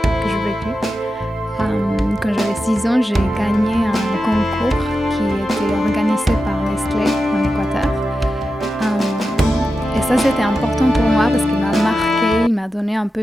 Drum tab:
CC |----------------|----------------|----------------|x---------------|
SD |----o-------o---|----o-------o---|----o-------oooo|----o-------o---|
FT |o--o----o--o-oo-|o--o----o--o-oo-|o--o--o-o--o----|o--o--o-o------o|
BD |o---------o-----|o-------o-------|o-------o-o-----|o-------o-------|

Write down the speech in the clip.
que j'ai vécu. Quand j'avais 6 ans, j'ai gagné un concours qui était organisé par Nestlé en Équateur. Et ça, c'était important pour moi parce qu'il m'a marqué, il m'a donné un peu